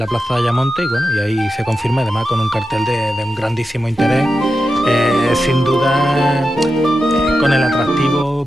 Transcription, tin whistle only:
0.08 0.37 C6 medium
0.35 0.53 D6 medium
0.51 0.79 D#6 medium
0.78 0.96 F6 loud
0.94 1.22 G6 medium
1.38 1.66 G5 medium
1.65 1.83 A5 medium
1.81 2.11 A#5 medium
2.09 2.27 C6 loud
2.25 2.55 D6 loud
2.53 2.68 A5 medium
2.69 3.51 A#5 medium
3.98 4.27 G5 medium
4.25 4.40 A#5 medium
4.40 4.66 C6 medium
4.69 4.85 D6 medium
4.83 5.13 D#6 medium
5.11 5.28 D6 medium
5.27 5.65 C6 loud
5.65 5.73 D6 medium
5.71 6.14 C6 medium
6.14 6.40 A5 loud
6.42 6.56 A5 medium
6.57 6.63 A#5 loud
6.84 6.99 D6 medium
7.01 7.29 D#6 medium
7.28 7.44 F6 loud
7.44 7.74 G6 loud
7.72 7.89 D#6 loud
7.87 8.23 D6 loud

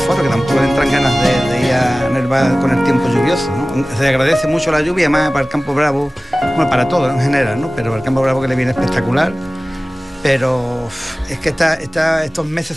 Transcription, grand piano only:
0.00 0.49 C#3 medium
0.00 0.49 C#4 loud
0.00 0.49 F#4 medium
0.00 0.50 A#4 loud
0.49 1.58 C#3 medium
0.49 1.21 C#4 medium
0.49 1.21 F4 medium
0.49 1.21 G#4 medium
1.25 1.96 C#4 medium
1.25 1.97 F4 medium
1.25 1.97 G#4 medium
1.25 1.96 D#5 medium
2.00 2.78 C#5 medium
2.39 5.10 F#2 soft
2.39 5.11 C#3 soft
2.39 5.11 A#3 soft
2.77 3.16 A#4 medium
3.15 4.36 G#4 medium
4.32 5.16 D#5 medium
5.13 6.37 C#5 medium
6.33 6.42 F#5 medium
6.42 8.73 C#3 soft
6.42 8.74 F3 soft
6.42 8.74 G#3 soft
6.42 8.23 F5 medium
8.76 11.93 F#2 soft
8.76 11.91 C#4 medium
8.76 11.93 F#4 soft
8.81 11.96 A#4 medium

